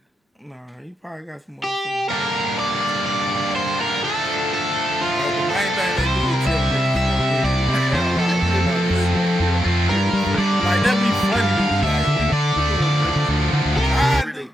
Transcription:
1.64 G4
2.09 G2 D3 G3 A#3 A#4
2.13 D4
2.59 D5
3.06 D5
3.56 C5
3.79 G2 D3 G3 A#3 D4 A#4
4.03 D3 F3 A3 D4 A4
4.54 A4
5.01 F4
5.50 A4
5.74 D3 F3 A3 D4
5.97 C2 C3 G3 C4 E4 C5
6.23 C3
6.46 C2 E5
6.70 C3
6.94 C2 E5
7.19 C3
7.43 C2 D5
7.68 C3 G3 C4 E4
7.92 F2 F3 A3 C4 F4 C5
8.16 F3 A4
8.42 F2
8.65 F3
8.90 F2
9.15 F3
9.39 F2
9.64 F2 F3 A3 C4 F4
9.89 G2 A#4
10.13 G3
10.26 G2
10.38 D3 G3 D5
10.60 G2 A#3
10.85 G3 D5
11.11 G2 D3
11.22 G3
11.33 G2 G3 F5
11.59 D3 G3
11.70 G2
11.82 D2 D3 E5
12.07 D3
12.19 D2
12.32 D3 D5
12.56 D2 A3
12.80 D3 F3 D5
13.04 D2 D3
13.15 D3
13.28 D2 F3
13.52 D3
13.65 D2
13.76 C2 C3 A#4
14.01 C3
14.12 C2

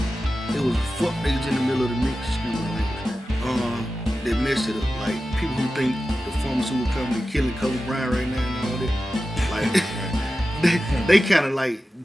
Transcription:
Already playing: A2
0.00 A1 E3 A3
0.24 A2 A3 E4 A4 E5, kick
0.49 A1 A2 E3 C5, snare, open hi-hat
0.74 G2 G3 D4 G4, kick
0.99 A1 A2 E3 A4, snare, open hi-hat
1.24 E2 E3 B3 E4, kick
1.49 G2 G3 D4 G4 A4, snare, open hi-hat
1.75 A1 A2 E3
2.01 C2 C3 G3 C4, kick, snare, open hi-hat
2.25 A1 A2 E3 A3, kick
2.52 A1 A2 E3, snare, open hi-hat
2.78 G1 G2 D3 G3, kick
3.03 muted distorted electric guitar stroke, muted picked electric bass stroke, snare, open hi-hat
3.29 A1 A2 E3 A3, kick
3.55 G1 G2 D3 G3, snare, open hi-hat
3.81 A1 A2 E3
4.06 D2 D3 A3 D4, kick, snare, open hi-hat
4.30 D3 D4 A4 D5 E5, kick
4.56 D2 D3 A3 C5, snare, open hi-hat
4.80 C3 C4 G4 C5, kick
5.06 D2 D3 A3 A4, snare, open hi-hat
5.32 A2 A3 E4 A4, kick
5.57 C3 C4 G4 A4 C5, snare, open hi-hat
5.83 D2 D3 A3
6.09 F2 F3 C4 F4, kick, snare, open hi-hat
6.34 D2 D3 A3 D4, kick
6.59 D2 D3 A3, snare, open hi-hat
6.85 C2 C3 G3 C4, kick
7.11 muted picked electric bass stroke, muted distorted electric guitar stroke, snare, open hi-hat
7.36 D2 D3 A3 D4, kick
7.61 C2 C3 G3 C4, snare, open hi-hat
7.87 D2 D3 A3
8.12 A1 A2 E3 A3, kick, snare, open hi-hat
8.37 A2 A3 E4 A4 E5, kick
8.62 A1 A2 E3 C5, snare, open hi-hat
8.87 G2 G3 D4 G4, kick
9.13 A1 A2 E3 A4, snare, open hi-hat
9.38 E2 E3 B3 E4, kick
9.63 G2 G3 D4 G4 A4, snare, open hi-hat
9.89 A1 A2 E3
10.13 C2 C3 G3 C4, kick, snare, open hi-hat
10.38 A1 A2 E3 A3, kick
10.64 A1 A2 E3, snare, open hi-hat
10.89 G1 G2 D3 G3, kick
11.14 muted picked electric bass stroke, muted distorted electric guitar stroke, snare, open hi-hat

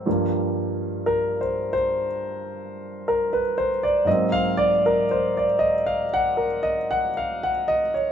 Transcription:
0.06 G2 F3 G3 A#3
1.06 A#4
1.41 C5
1.73 C5
3.08 A#4
3.33 B4
3.58 C5
3.83 D5
4.05 G#2 F#3 A#3 D#5
4.10 C4
4.32 F5
4.57 D5
4.86 A#4
5.11 C5
5.37 D5
5.59 D#5
5.86 F5
6.14 F#5
6.37 A#4
6.63 D#5
6.91 F#5
7.17 F5
7.43 F#5
7.68 D#5
7.94 C#5

